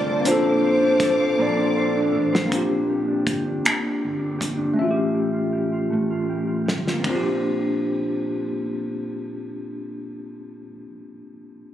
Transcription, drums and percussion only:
0, 0, Header, 1, 2, 480
1, 0, Start_track
1, 0, Key_signature, -2, "major"
1, 0, Tempo, 754717
1, 160, Time_signature, 6, 3, 24, 8
1, 7464, End_track
2, 0, Start_track
2, 0, Title_t, "Drums"
2, 161, Note_on_c, 9, 42, 86
2, 225, Note_off_c, 9, 42, 0
2, 635, Note_on_c, 9, 36, 94
2, 637, Note_on_c, 9, 42, 80
2, 699, Note_off_c, 9, 36, 0
2, 701, Note_off_c, 9, 42, 0
2, 1494, Note_on_c, 9, 38, 90
2, 1558, Note_off_c, 9, 38, 0
2, 1602, Note_on_c, 9, 36, 95
2, 1602, Note_on_c, 9, 42, 75
2, 1666, Note_off_c, 9, 36, 0
2, 1666, Note_off_c, 9, 42, 0
2, 2077, Note_on_c, 9, 36, 78
2, 2080, Note_on_c, 9, 42, 62
2, 2141, Note_off_c, 9, 36, 0
2, 2143, Note_off_c, 9, 42, 0
2, 2324, Note_on_c, 9, 42, 60
2, 2329, Note_on_c, 9, 26, 95
2, 2388, Note_off_c, 9, 42, 0
2, 2393, Note_off_c, 9, 26, 0
2, 2804, Note_on_c, 9, 36, 74
2, 2810, Note_on_c, 9, 42, 59
2, 2868, Note_off_c, 9, 36, 0
2, 2874, Note_off_c, 9, 42, 0
2, 4251, Note_on_c, 9, 38, 75
2, 4315, Note_off_c, 9, 38, 0
2, 4372, Note_on_c, 9, 38, 66
2, 4436, Note_off_c, 9, 38, 0
2, 4479, Note_on_c, 9, 36, 84
2, 4480, Note_on_c, 9, 51, 71
2, 4543, Note_off_c, 9, 36, 0
2, 4543, Note_off_c, 9, 51, 0
2, 7464, End_track
0, 0, End_of_file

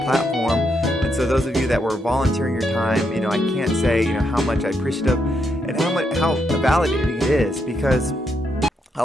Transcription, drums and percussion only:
0, 0, Header, 1, 2, 480
1, 0, Start_track
1, 0, Key_signature, 4, "minor"
1, 0, Tempo, 706714
1, 1530, Time_signature, 4, 2, 24, 8
1, 5897, End_track
2, 0, Start_track
2, 0, Title_t, "Drums"
2, 84, Note_on_c, 9, 42, 76
2, 91, Note_on_c, 9, 38, 110
2, 152, Note_off_c, 9, 42, 0
2, 159, Note_off_c, 9, 38, 0
2, 326, Note_on_c, 9, 42, 60
2, 394, Note_off_c, 9, 42, 0
2, 565, Note_on_c, 9, 42, 83
2, 633, Note_off_c, 9, 42, 0
2, 694, Note_on_c, 9, 36, 85
2, 762, Note_off_c, 9, 36, 0
2, 809, Note_on_c, 9, 42, 58
2, 815, Note_on_c, 9, 38, 30
2, 877, Note_off_c, 9, 42, 0
2, 883, Note_off_c, 9, 38, 0
2, 935, Note_on_c, 9, 36, 81
2, 940, Note_on_c, 9, 38, 34
2, 1003, Note_off_c, 9, 36, 0
2, 1008, Note_off_c, 9, 38, 0
2, 1049, Note_on_c, 9, 42, 91
2, 1055, Note_on_c, 9, 38, 113
2, 1116, Note_off_c, 9, 42, 0
2, 1123, Note_off_c, 9, 38, 0
2, 1176, Note_on_c, 9, 36, 65
2, 1244, Note_off_c, 9, 36, 0
2, 1289, Note_on_c, 9, 42, 62
2, 1357, Note_off_c, 9, 42, 0
2, 1527, Note_on_c, 9, 36, 93
2, 1529, Note_on_c, 9, 42, 74
2, 1595, Note_off_c, 9, 36, 0
2, 1597, Note_off_c, 9, 42, 0
2, 1768, Note_on_c, 9, 42, 65
2, 1836, Note_off_c, 9, 42, 0
2, 2006, Note_on_c, 9, 42, 68
2, 2012, Note_on_c, 9, 38, 102
2, 2074, Note_off_c, 9, 42, 0
2, 2080, Note_off_c, 9, 38, 0
2, 2246, Note_on_c, 9, 42, 54
2, 2314, Note_off_c, 9, 42, 0
2, 2487, Note_on_c, 9, 42, 69
2, 2555, Note_off_c, 9, 42, 0
2, 2614, Note_on_c, 9, 36, 84
2, 2682, Note_off_c, 9, 36, 0
2, 2728, Note_on_c, 9, 42, 59
2, 2796, Note_off_c, 9, 42, 0
2, 2854, Note_on_c, 9, 36, 79
2, 2922, Note_off_c, 9, 36, 0
2, 2967, Note_on_c, 9, 42, 76
2, 2973, Note_on_c, 9, 38, 105
2, 3035, Note_off_c, 9, 42, 0
2, 3041, Note_off_c, 9, 38, 0
2, 3095, Note_on_c, 9, 36, 69
2, 3163, Note_off_c, 9, 36, 0
2, 3206, Note_on_c, 9, 42, 60
2, 3274, Note_off_c, 9, 42, 0
2, 3446, Note_on_c, 9, 42, 72
2, 3447, Note_on_c, 9, 36, 91
2, 3514, Note_off_c, 9, 36, 0
2, 3514, Note_off_c, 9, 42, 0
2, 3689, Note_on_c, 9, 42, 61
2, 3757, Note_off_c, 9, 42, 0
2, 3928, Note_on_c, 9, 42, 89
2, 3934, Note_on_c, 9, 38, 102
2, 3996, Note_off_c, 9, 42, 0
2, 4002, Note_off_c, 9, 38, 0
2, 4172, Note_on_c, 9, 42, 56
2, 4239, Note_off_c, 9, 42, 0
2, 4307, Note_on_c, 9, 38, 37
2, 4375, Note_off_c, 9, 38, 0
2, 4408, Note_on_c, 9, 42, 73
2, 4476, Note_off_c, 9, 42, 0
2, 4539, Note_on_c, 9, 36, 84
2, 4606, Note_off_c, 9, 36, 0
2, 4652, Note_on_c, 9, 42, 57
2, 4720, Note_off_c, 9, 42, 0
2, 4780, Note_on_c, 9, 36, 78
2, 4848, Note_off_c, 9, 36, 0
2, 4892, Note_on_c, 9, 42, 80
2, 4899, Note_on_c, 9, 38, 111
2, 4960, Note_off_c, 9, 42, 0
2, 4966, Note_off_c, 9, 38, 0
2, 5020, Note_on_c, 9, 36, 67
2, 5088, Note_off_c, 9, 36, 0
2, 5135, Note_on_c, 9, 42, 75
2, 5203, Note_off_c, 9, 42, 0
2, 5374, Note_on_c, 9, 36, 94
2, 5374, Note_on_c, 9, 42, 75
2, 5442, Note_off_c, 9, 36, 0
2, 5442, Note_off_c, 9, 42, 0
2, 5615, Note_on_c, 9, 42, 68
2, 5682, Note_off_c, 9, 42, 0
2, 5853, Note_on_c, 9, 42, 86
2, 5859, Note_on_c, 9, 38, 106
2, 5897, Note_off_c, 9, 38, 0
2, 5897, Note_off_c, 9, 42, 0
2, 5897, End_track
0, 0, End_of_file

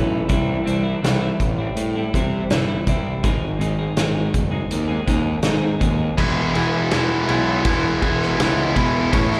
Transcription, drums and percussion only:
0, 0, Header, 1, 2, 480
1, 0, Start_track
1, 0, Key_signature, 4, "major"
1, 0, Tempo, 736196
1, 194, Time_signature, 4, 2, 24, 8
1, 6127, End_track
2, 0, Start_track
2, 0, Title_t, "Drums"
2, 188, Note_on_c, 9, 42, 76
2, 194, Note_on_c, 9, 36, 103
2, 253, Note_off_c, 9, 42, 0
2, 259, Note_off_c, 9, 36, 0
2, 438, Note_on_c, 9, 42, 57
2, 503, Note_off_c, 9, 42, 0
2, 679, Note_on_c, 9, 42, 83
2, 683, Note_on_c, 9, 38, 101
2, 745, Note_off_c, 9, 42, 0
2, 748, Note_off_c, 9, 38, 0
2, 912, Note_on_c, 9, 42, 57
2, 913, Note_on_c, 9, 36, 79
2, 977, Note_off_c, 9, 42, 0
2, 978, Note_off_c, 9, 36, 0
2, 1152, Note_on_c, 9, 42, 83
2, 1217, Note_off_c, 9, 42, 0
2, 1395, Note_on_c, 9, 36, 79
2, 1400, Note_on_c, 9, 42, 61
2, 1460, Note_off_c, 9, 36, 0
2, 1466, Note_off_c, 9, 42, 0
2, 1632, Note_on_c, 9, 42, 80
2, 1635, Note_on_c, 9, 38, 107
2, 1697, Note_off_c, 9, 42, 0
2, 1701, Note_off_c, 9, 38, 0
2, 1870, Note_on_c, 9, 42, 67
2, 1872, Note_on_c, 9, 36, 82
2, 1935, Note_off_c, 9, 42, 0
2, 1937, Note_off_c, 9, 36, 0
2, 2110, Note_on_c, 9, 42, 77
2, 2112, Note_on_c, 9, 36, 108
2, 2175, Note_off_c, 9, 42, 0
2, 2177, Note_off_c, 9, 36, 0
2, 2353, Note_on_c, 9, 42, 57
2, 2419, Note_off_c, 9, 42, 0
2, 2586, Note_on_c, 9, 42, 83
2, 2589, Note_on_c, 9, 38, 100
2, 2651, Note_off_c, 9, 42, 0
2, 2655, Note_off_c, 9, 38, 0
2, 2829, Note_on_c, 9, 42, 66
2, 2831, Note_on_c, 9, 36, 87
2, 2894, Note_off_c, 9, 42, 0
2, 2896, Note_off_c, 9, 36, 0
2, 3069, Note_on_c, 9, 42, 90
2, 3134, Note_off_c, 9, 42, 0
2, 3309, Note_on_c, 9, 36, 80
2, 3309, Note_on_c, 9, 42, 56
2, 3312, Note_on_c, 9, 38, 30
2, 3374, Note_off_c, 9, 36, 0
2, 3374, Note_off_c, 9, 42, 0
2, 3377, Note_off_c, 9, 38, 0
2, 3537, Note_on_c, 9, 42, 84
2, 3540, Note_on_c, 9, 38, 103
2, 3602, Note_off_c, 9, 42, 0
2, 3605, Note_off_c, 9, 38, 0
2, 3788, Note_on_c, 9, 42, 62
2, 3789, Note_on_c, 9, 36, 93
2, 3853, Note_off_c, 9, 42, 0
2, 3854, Note_off_c, 9, 36, 0
2, 4029, Note_on_c, 9, 49, 99
2, 4031, Note_on_c, 9, 36, 100
2, 4094, Note_off_c, 9, 49, 0
2, 4096, Note_off_c, 9, 36, 0
2, 4271, Note_on_c, 9, 51, 62
2, 4336, Note_off_c, 9, 51, 0
2, 4507, Note_on_c, 9, 51, 84
2, 4510, Note_on_c, 9, 38, 105
2, 4572, Note_off_c, 9, 51, 0
2, 4575, Note_off_c, 9, 38, 0
2, 4750, Note_on_c, 9, 51, 65
2, 4816, Note_off_c, 9, 51, 0
2, 4986, Note_on_c, 9, 51, 88
2, 4989, Note_on_c, 9, 36, 107
2, 5051, Note_off_c, 9, 51, 0
2, 5054, Note_off_c, 9, 36, 0
2, 5230, Note_on_c, 9, 51, 62
2, 5231, Note_on_c, 9, 36, 86
2, 5295, Note_off_c, 9, 51, 0
2, 5296, Note_off_c, 9, 36, 0
2, 5359, Note_on_c, 9, 38, 35
2, 5424, Note_off_c, 9, 38, 0
2, 5475, Note_on_c, 9, 51, 95
2, 5478, Note_on_c, 9, 38, 111
2, 5540, Note_off_c, 9, 51, 0
2, 5543, Note_off_c, 9, 38, 0
2, 5712, Note_on_c, 9, 36, 86
2, 5713, Note_on_c, 9, 51, 72
2, 5777, Note_off_c, 9, 36, 0
2, 5778, Note_off_c, 9, 51, 0
2, 5953, Note_on_c, 9, 36, 115
2, 5953, Note_on_c, 9, 51, 97
2, 6018, Note_off_c, 9, 36, 0
2, 6018, Note_off_c, 9, 51, 0
2, 6077, Note_on_c, 9, 38, 32
2, 6127, Note_off_c, 9, 38, 0
2, 6127, End_track
0, 0, End_of_file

